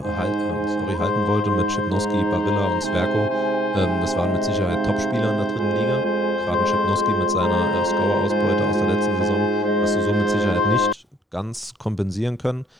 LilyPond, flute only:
\new Staff \with { instrumentName = "Flute" } { \time 3/4 \key aes \major \tempo 4 = 66 aes''4 c'''4 bes''4 | aes''4. ees''8 f''8 r8 | aes''4 c'''4 bes''4 | aes''4. ees''8 r8 c'''8 | }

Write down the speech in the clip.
äh, sorry, halten wollte, mit Schipnowski, Barilla und Sverko, ähm, das waren mit Sicherheit Top-Spieler in der dritten Liga. Gerade ein Schipnowski mit seiner äh, Scorer-Ausbeute aus der letzten Saison hast du so mit Sicherheit nicht ganz kompensieren können.